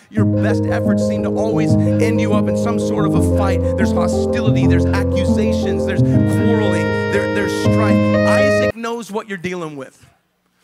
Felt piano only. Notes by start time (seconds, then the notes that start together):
0.17 G#2
0.33 C5
0.50 A#4
0.68 C5
0.85 G#3
1.00 C5
1.19 G#4
1.35 C5
1.52 D#3
1.69 G#2
1.86 C5
2.01 A#4
2.16 C5
2.32 G#3
2.47 C5
2.64 G#4
2.81 C5
2.98 D#3
3.14 F2
3.31 C5
3.48 B4
3.64 C5
3.80 A3
3.96 C5
4.13 G4
4.29 C5
4.45 C3
4.62 F2
4.80 C5
4.96 B4
5.13 C5
5.28 A3
5.46 C5
5.63 G4
5.79 C5
5.97 C3
6.14 G#2
6.39 G#3
6.64 C5
6.89 G#4
7.14 C5
7.39 G#4
7.65 G#2
7.90 G#3
8.14 C5
8.39 G#4
8.62 C5